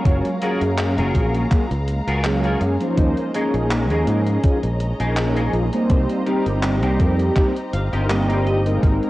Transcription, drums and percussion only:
0.05 kick, closed hi-hat
0.25 closed hi-hat
0.42 closed hi-hat
0.61 closed hi-hat
0.78 clap, closed hi-hat
0.98 closed hi-hat
1.15 kick, closed hi-hat
1.34 closed hi-hat
1.51 kick, clap, closed hi-hat
1.71 closed hi-hat
1.88 closed hi-hat
2.08 closed hi-hat
2.24 clap, closed hi-hat
2.44 closed hi-hat
2.61 closed hi-hat
2.81 closed hi-hat
2.97 kick, closed hi-hat
3.17 closed hi-hat
3.34 closed hi-hat
3.54 closed hi-hat
3.71 clap, closed hi-hat
3.90 closed hi-hat
4.07 closed hi-hat
4.26 closed hi-hat
4.44 kick, closed hi-hat
4.63 closed hi-hat
4.80 closed hi-hat
5.00 closed hi-hat
5.17 clap, closed hi-hat
5.37 closed hi-hat
5.54 closed hi-hat
5.73 closed hi-hat
5.90 kick, closed hi-hat
6.10 closed hi-hat
6.27 closed hi-hat
6.46 closed hi-hat
6.63 clap, closed hi-hat
6.83 closed hi-hat
7.00 kick, closed hi-hat
7.19 closed hi-hat
7.36 kick, clap, closed hi-hat
7.56 closed hi-hat
7.73 closed hi-hat
7.93 closed hi-hat
8.10 clap, closed hi-hat
8.30 closed hi-hat
8.47 closed hi-hat
8.66 closed hi-hat
8.83 kick, closed hi-hat
9.03 closed hi-hat

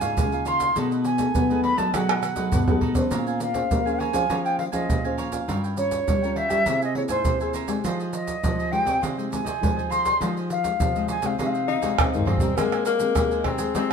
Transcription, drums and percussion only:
0.01 pandeiro, maracas, surdo
0.17 pandeiro, maracas, surdo
0.32 pandeiro, maracas
0.46 pandeiro, maracas
0.60 pandeiro, maracas, surdo
0.76 pandeiro, maracas, surdo
0.92 pandeiro, maracas
1.05 pandeiro, maracas
1.18 pandeiro, maracas, surdo
1.35 pandeiro, maracas, surdo
1.50 pandeiro, maracas
1.64 pandeiro
1.78 pandeiro, maracas, surdo
1.94 pandeiro, tamborim, maracas, surdo
2.09 pandeiro, tamborim, maracas
2.23 pandeiro, tamborim, maracas
2.36 pandeiro, maracas, surdo
2.52 surdo, pandeiro, maracas
2.68 pandeiro, maracas, surdo
2.81 pandeiro, surdo
2.95 pandeiro, maracas, surdo
3.11 pandeiro, maracas, surdo
3.27 pandeiro, maracas
3.40 pandeiro, maracas
3.54 pandeiro, maracas, surdo
3.71 pandeiro, maracas, surdo
3.87 pandeiro, maracas
4.00 pandeiro
4.14 pandeiro, maracas, surdo
4.30 pandeiro, maracas, surdo
4.46 pandeiro, maracas
4.59 pandeiro
4.73 pandeiro, maracas, surdo
4.90 pandeiro, maracas, surdo
5.05 pandeiro, maracas
5.18 pandeiro, maracas
5.32 pandeiro, maracas, surdo
5.49 pandeiro, maracas, surdo
5.64 pandeiro, maracas
5.77 pandeiro, maracas
5.91 pandeiro, maracas, surdo
6.08 pandeiro, maracas, surdo
6.24 pandeiro, maracas
6.36 pandeiro
6.50 pandeiro, maracas, surdo
6.66 pandeiro, maracas, surdo
6.82 pandeiro, maracas
6.95 pandeiro
7.09 pandeiro, maracas, surdo
7.25 pandeiro, maracas, surdo
7.40 pandeiro, maracas
7.54 pandeiro, maracas
7.68 pandeiro, maracas, surdo
7.84 pandeiro, maracas, surdo
8.00 pandeiro, maracas
8.13 pandeiro, maracas
8.27 pandeiro, maracas, surdo
8.44 pandeiro, maracas, surdo
8.60 pandeiro, maracas
8.73 pandeiro
8.87 pandeiro, maracas, surdo
9.03 pandeiro, maracas, surdo
9.19 pandeiro, maracas
9.33 pandeiro, maracas, surdo
9.47 pandeiro, maracas, surdo
9.63 pandeiro, maracas, surdo
9.79 pandeiro, maracas
9.92 pandeiro, maracas
10.06 pandeiro, maracas, surdo
10.21 pandeiro, maracas, surdo
10.37 pandeiro, maracas
10.50 pandeiro, maracas
10.64 pandeiro, maracas, surdo
10.80 pandeiro, maracas, surdo
10.96 pandeiro, maracas
11.08 pandeiro, maracas
11.22 pandeiro, maracas, surdo
11.39 pandeiro, maracas, surdo
11.55 pandeiro, maracas
11.69 pandeiro
11.82 pandeiro, maracas, surdo
11.99 pandeiro, tamborim, maracas, surdo
12.14 pandeiro, maracas
12.18 surdo
12.27 surdo, pandeiro
12.38 pandeiro, maracas, surdo
12.40 surdo
12.47 surdo
12.58 pandeiro, tamborim, maracas, surdo
12.72 pandeiro, tamborim, maracas
12.85 pandeiro, maracas
13.00 pandeiro, maracas
13.16 pandeiro, tamborim, maracas, surdo
13.31 pandeiro, maracas
13.44 pandeiro, tamborim, surdo
13.58 pandeiro, maracas
13.75 pandeiro, maracas, surdo

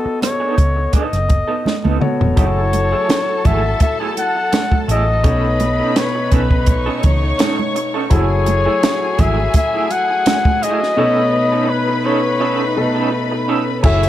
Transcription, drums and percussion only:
0.22 cross-stick, closed hi-hat, high conga
0.58 kick, closed hi-hat, muted conga
0.93 kick, closed hi-hat, muted conga
1.13 cross-stick, closed hi-hat
1.30 kick, closed hi-hat, muted conga
1.66 snare, high conga
1.84 high tom, high conga
2.01 mid tom
2.21 floor tom
2.37 kick, closed hi-hat
2.73 closed hi-hat, muted conga
3.09 snare, closed hi-hat, high conga
3.45 kick, closed hi-hat, muted conga, low conga
3.80 kick, closed hi-hat, muted conga
4.17 closed hi-hat, muted conga
4.53 snare, closed hi-hat, high conga
4.71 kick, high conga
4.89 closed hi-hat
5.24 kick, closed hi-hat
5.60 closed hi-hat, muted conga
5.96 snare, closed hi-hat, high conga
6.32 kick, closed hi-hat, muted conga
6.51 kick
6.66 kick, closed hi-hat, muted conga
7.03 kick, closed hi-hat, muted conga, low conga
7.39 snare, closed hi-hat, high conga
7.59 high conga
7.76 closed hi-hat
8.11 kick, closed hi-hat
8.46 closed hi-hat, muted conga
8.83 snare, closed hi-hat, high conga
9.19 kick, closed hi-hat, muted conga, low conga
9.54 kick, closed hi-hat, muted conga
9.91 closed hi-hat, muted conga
10.26 snare, closed hi-hat, high conga
10.45 kick, high conga
10.63 closed hi-hat
10.83 snare
13.84 kick, crash
14.03 closed hi-hat

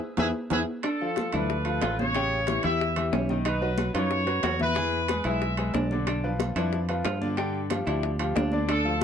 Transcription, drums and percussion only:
0.17 low bongo, high conga, high timbale
0.50 low bongo, high conga, high timbale
0.83 high bongo, high conga, high timbale
1.01 high conga
1.16 high bongo, high conga, high timbale, low timbale
1.32 high bongo, low conga, high timbale
1.50 high bongo, high conga
1.65 high bongo, high conga, high timbale
1.82 high bongo, low bongo, high conga, high timbale, low timbale
1.99 high bongo, high conga
2.15 high bongo, high timbale
2.32 high conga
2.47 high bongo, high conga, high timbale, low timbale
2.63 high bongo, high conga, high timbale
2.80 high bongo, high conga
2.96 high bongo, high conga, high timbale
3.13 high bongo, low bongo, high conga, low timbale
3.29 high bongo, high conga
3.45 high bongo, high timbale
3.62 high conga
3.78 high bongo, high conga, high timbale, low timbale
3.94 high bongo, low conga, high timbale
4.10 high bongo, high conga
4.27 high bongo, high conga, high timbale
4.43 high bongo, low bongo, high conga, high timbale, low timbale
4.59 high bongo, high conga
4.75 high bongo, high timbale
4.93 high conga
5.08 high bongo, high conga, high timbale, low timbale
5.24 high bongo, high conga, high timbale
5.42 high bongo, high conga
5.57 high bongo, high conga, high timbale
5.74 high bongo, low bongo, high conga, low timbale
5.91 high bongo, high conga
6.07 high bongo, high conga, high timbale
6.24 high conga
6.40 high bongo, high conga, high timbale, low timbale
6.56 high bongo, low conga, high timbale
6.73 high bongo, high conga
6.89 high bongo, high conga, high timbale
7.05 high bongo, low bongo, high conga, high timbale, low timbale
7.22 high bongo, high conga
7.37 high bongo, high conga, high timbale
7.55 high conga
7.70 high bongo, high conga, high timbale, low timbale
7.86 high bongo, high conga, high timbale
8.03 high bongo, high conga
8.19 high bongo, high conga, high timbale
8.36 high bongo, low bongo, high conga, low timbale
8.52 high bongo, high conga
8.69 high bongo, high conga, high timbale
8.85 high conga

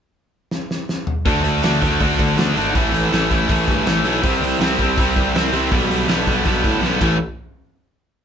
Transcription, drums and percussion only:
0.51 snare
0.71 snare
0.89 snare
1.07 mid tom
1.26 kick, open hi-hat
1.44 open hi-hat
1.63 snare, open hi-hat
1.82 kick, open hi-hat
2.00 kick, open hi-hat
2.19 kick, open hi-hat
2.38 snare, open hi-hat
2.57 open hi-hat
2.75 kick, open hi-hat
2.94 open hi-hat
3.13 snare, open hi-hat
3.31 kick, open hi-hat
3.49 kick, open hi-hat
3.68 kick, open hi-hat
3.86 snare, open hi-hat
4.05 open hi-hat
4.23 kick, open hi-hat
4.42 open hi-hat
4.61 snare, open hi-hat
4.79 kick, open hi-hat
4.98 kick, open hi-hat
5.16 kick, open hi-hat
5.35 snare, open hi-hat
5.53 open hi-hat
5.72 kick, open hi-hat
5.91 open hi-hat
6.09 snare, open hi-hat
6.27 kick, open hi-hat
6.45 kick, open hi-hat
6.64 kick, open hi-hat
6.84 snare
7.01 kick, crash

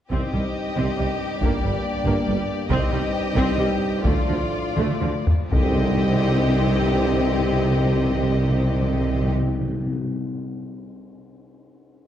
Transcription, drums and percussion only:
0.12 taiko
0.77 taiko
1.41 taiko
2.06 taiko
2.70 taiko
3.36 taiko
4.04 taiko
4.77 taiko mid
5.02 taiko high
5.27 taiko low
5.52 taiko, tam-tam

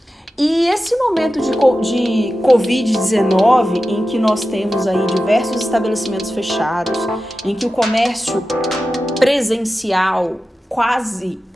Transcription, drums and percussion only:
0.28 closed hi-hat
0.72 closed hi-hat
0.86 closed hi-hat
1.17 closed hi-hat
1.53 closed hi-hat
1.61 closed hi-hat
1.98 closed hi-hat
2.06 closed hi-hat
2.50 closed hi-hat
2.64 closed hi-hat
2.94 closed hi-hat
3.31 closed hi-hat
3.39 closed hi-hat
3.75 closed hi-hat
3.83 closed hi-hat
4.28 closed hi-hat
4.42 closed hi-hat
4.72 closed hi-hat
5.09 closed hi-hat
5.17 closed hi-hat
5.53 closed hi-hat
5.61 closed hi-hat
6.06 closed hi-hat
6.20 closed hi-hat
6.50 closed hi-hat
6.86 closed hi-hat
6.94 closed hi-hat
7.31 closed hi-hat
7.39 closed hi-hat
7.61 open hi-hat
7.83 clap, closed hi-hat
7.97 closed hi-hat
8.05 cross-stick, open hi-hat
8.27 closed hi-hat
8.50 open hi-hat
8.64 closed hi-hat
8.72 clap, closed hi-hat
8.94 cross-stick, open hi-hat
9.08 closed hi-hat
9.17 closed hi-hat

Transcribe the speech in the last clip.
E esse momento de, de Covid-19, em que nós temos aí diversos estabelecimentos fechados, em que o comércio presencial quase